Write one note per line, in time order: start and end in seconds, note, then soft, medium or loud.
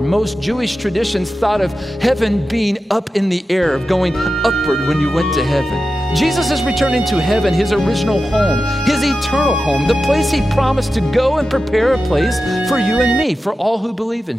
0.00 0.45 C#2 medium
0.00 0.48 C#3 medium
0.00 0.49 F3 medium
0.00 0.48 G#3 medium
0.00 0.49 C#4 medium
0.00 0.50 D#4 medium
0.00 0.50 G#4 medium
0.48 1.49 C#2 medium
0.48 1.00 G#3 soft
0.48 1.01 C#4 medium
0.48 1.02 D#4 medium
0.48 1.02 G#4 soft
1.02 1.54 G#3 soft
1.02 1.54 C#4 medium
1.02 1.54 D#4 medium
1.02 1.55 G#4 medium
1.52 1.78 C#2 medium
1.52 2.57 C#3 medium
1.52 2.58 F3 medium
1.52 2.58 G#3 medium
1.52 2.58 C#4 medium
1.52 2.59 D#4 medium
1.57 2.59 G#4 medium
1.80 2.54 C#2 medium
3.62 4.11 C#2 medium
3.62 4.01 C#3 medium
3.62 4.01 F#3 medium
3.62 4.01 D#4 medium
3.62 4.00 F#4 medium
3.62 3.99 A#4 medium
3.62 5.71 D#5 medium
4.00 4.13 D#4 soft
4.00 4.14 F#4 soft
4.00 4.13 A#4 soft
4.13 4.63 A#1 medium
4.13 4.39 C#3 medium
4.13 4.37 F#3 medium
4.13 4.38 D#4 medium
4.13 4.38 F#4 medium
4.13 4.40 A#4 medium
4.13 4.90 F6 medium
4.38 4.52 F#3 soft
4.38 4.52 D#4 medium
4.38 4.52 F#4 medium
4.38 4.51 A#4 medium
4.52 4.80 D#4 soft
4.52 4.79 F#4 soft
4.52 4.78 A#4 soft
4.65 5.66 C#2 medium
4.79 4.91 D#4 soft
4.79 4.92 F#4 soft
4.79 4.92 A#4 medium
4.92 5.16 F#3 soft
4.92 5.17 D#4 soft
4.92 5.17 F#4 medium
4.92 5.18 A#4 medium
4.92 5.18 D#6 medium
5.17 5.30 C#3 medium
5.17 5.31 F#3 medium
5.17 5.31 D#4 medium
5.17 5.31 F#4 medium
5.17 5.29 A#4 medium
5.17 5.44 C#6 medium
5.30 5.57 D#4 soft
5.30 5.57 F#4 soft
5.30 5.54 A#4 medium
5.45 6.45 A#5 medium
5.56 5.70 D#4 soft
5.56 5.69 F#4 soft
5.56 5.69 A#4 medium
5.69 6.19 C#2 medium
5.69 6.09 C#3 medium
5.69 6.09 A#3 medium
5.69 6.09 C#4 medium
5.69 6.09 F#4 medium
5.69 6.08 G#4 medium
5.69 7.78 F#5 loud
6.09 6.22 C#4 soft
6.09 6.23 F#4 soft
6.09 6.22 G#4 medium
6.22 6.71 C#2 medium
6.22 6.48 C#3 medium
6.22 6.47 A#3 medium
6.22 6.48 C#4 medium
6.22 6.48 F#4 medium
6.22 6.49 G#4 medium
6.48 6.87 A#3 medium
6.48 6.88 C#4 medium
6.48 6.87 F#4 medium
6.48 6.87 G#4 medium
6.73 7.74 C#2 medium
6.88 7.00 C#4 soft
6.88 7.01 F#4 soft
6.88 7.00 G#4 medium
7.00 7.24 A#3 medium
7.00 7.25 C#4 medium
7.00 7.25 F#4 medium
7.00 7.26 G#4 medium
7.25 7.38 C#3 medium
7.25 7.39 A#3 medium
7.25 7.39 C#4 medium
7.25 7.38 F#4 medium
7.25 7.37 G#4 medium
7.38 7.66 C#4 soft
7.38 7.64 F#4 soft
7.38 7.64 G#4 medium
7.65 7.77 C#4 soft
7.65 7.78 F#4 soft
7.65 7.77 G#4 medium
7.76 8.27 C#2 medium
7.76 8.16 C#3 medium
7.76 8.16 F3 medium
7.76 8.17 G#3 medium
7.76 8.17 C#4 medium
7.76 8.16 D#4 medium
7.76 8.15 G#4 medium
7.76 11.63 G#5 loud
8.16 8.28 G#3 soft
8.16 8.28 C#4 soft
8.16 8.29 D#4 soft
8.16 8.29 G#4 medium
8.28 8.79 G#1 medium
8.28 8.55 C#3 medium
8.28 8.55 F3 medium
8.28 8.55 G#3 medium
8.28 8.55 C#4 medium
8.28 8.56 D#4 medium
8.28 8.56 G#4 medium
8.28 9.09 F6 medium
8.56 8.94 G#3 medium
8.56 8.94 C#4 medium
8.56 8.93 D#4 medium
8.56 8.93 G#4 medium
8.82 9.81 C#2 medium
8.94 9.04 G#3 soft
8.94 9.06 C#4 soft
8.94 9.06 D#4 soft
8.94 9.07 G#4 soft
9.05 9.30 G#3 medium
9.05 9.32 C#4 medium
9.05 9.32 D#4 medium
9.05 9.32 G#4 medium
9.05 9.13 F6 medium
9.12 9.36 D#6 medium
9.31 9.45 C#3 medium
9.31 9.46 F3 medium
9.31 9.45 G#3 medium
9.31 9.46 C#4 medium
9.31 9.45 D#4 medium
9.31 9.44 G#4 medium
9.31 9.60 C#6 medium
9.45 9.72 G#3 soft
9.45 9.72 C#4 soft
9.45 9.71 D#4 soft
9.45 9.70 G#4 soft
9.59 9.64 A#5 medium
9.63 10.60 G#5 medium
9.71 9.84 G#3 soft
9.71 9.84 C#4 soft
9.71 9.84 D#4 medium
9.71 9.85 G#4 soft
9.85 10.35 C#2 medium
9.85 10.24 C#3 medium
9.85 10.24 F3 medium
9.85 10.24 G#3 medium
9.85 10.24 C#4 medium
9.85 10.24 D#4 medium
9.85 10.23 G#4 medium
10.24 10.36 G#3 soft
10.24 10.36 C#4 medium
10.24 10.36 D#4 soft
10.24 10.36 G#4 medium
10.36 10.87 G#1 medium
10.36 10.63 C#3 medium
10.36 10.63 F3 medium
10.36 10.62 G#3 medium
10.36 10.63 C#4 medium
10.36 10.63 D#4 medium
10.36 10.63 G#4 medium
10.63 11.02 G#3 medium
10.63 11.03 C#4 medium
10.63 11.03 D#4 medium
10.63 11.01 G#4 medium
10.88 11.88 C#2 medium
11.03 11.13 G#3 soft
11.03 11.14 C#4 soft
11.03 11.15 D#4 medium
11.03 11.15 G#4 medium
11.14 11.39 G#3 medium
11.14 11.39 D#4 medium
11.14 11.40 G#4 medium
11.40 11.54 C#3 medium
11.40 11.53 F3 medium
11.40 11.54 G#3 medium
11.40 11.53 C#4 medium
11.40 11.52 D#4 medium
11.40 11.51 G#4 medium
11.52 11.80 G#3 soft
11.52 11.80 C#4 soft
11.52 11.79 D#4 medium
11.52 11.79 G#4 medium
11.80 11.94 G#3 soft
11.80 11.94 C#4 soft
11.80 11.94 D#4 soft
11.80 11.93 G#4 medium
11.92 12.42 C#2 medium
11.92 12.32 C#3 medium
11.92 12.32 F#3 medium
11.92 12.33 D#4 medium
11.92 12.33 F#4 medium
11.92 12.31 A#4 medium
11.92 13.24 F#5 loud
12.19 12.99 G#6 medium
12.32 12.44 D#4 soft
12.32 12.45 F#4 soft
12.32 12.45 A#4 soft
12.43 12.93 A#1 medium
12.43 12.71 C#3 medium
12.43 12.70 F#3 medium
12.43 12.70 D#4 medium
12.43 12.71 F#4 medium
12.43 12.72 A#4 medium
12.71 13.10 F#3 medium
12.71 13.10 D#4 medium
12.71 13.09 F#4 medium
12.71 13.08 A#4 medium
12.96 13.24 C#2 medium
12.96 13.22 A#6 medium
13.09 13.22 D#4 soft
13.09 13.23 F#4 soft
13.09 13.22 A#4 medium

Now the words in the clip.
Most Jewish traditions thought of heaven being up in the air, of going upward when you went to heaven. Jesus is returning to heaven, his original home, his eternal home, the place he promised to go and prepare a place for you and me, for all who believe in